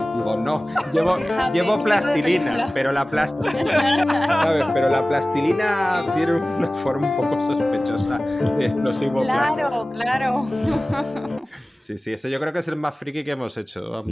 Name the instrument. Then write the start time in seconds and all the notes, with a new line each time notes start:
steel-string acoustic guitar
Already playing: D2 A3 D4
0.00 F4
0.19 D2
0.79 D2
1.17 G3
1.29 A3
1.38 D2 F4
1.75 D4
1.95 D2
2.34 F4
2.53 D2
3.12 D2
3.53 C4
3.70 G2
3.76 D4
4.30 G2
4.68 F4
4.87 G2 A4
5.46 G2
5.50 G4
5.83 G3
5.94 A#3
6.05 G2 F#4
6.26 G4
6.42 D4
6.63 G2
7.02 F4
7.21 G2 D4
7.60 C4
7.80 G2
8.19 D4
8.39 D2 A3
8.77 A3
8.96 D2
9.34 F4
9.55 D2
10.12 D2
10.51 A3
10.72 D2 D4
11.30 D2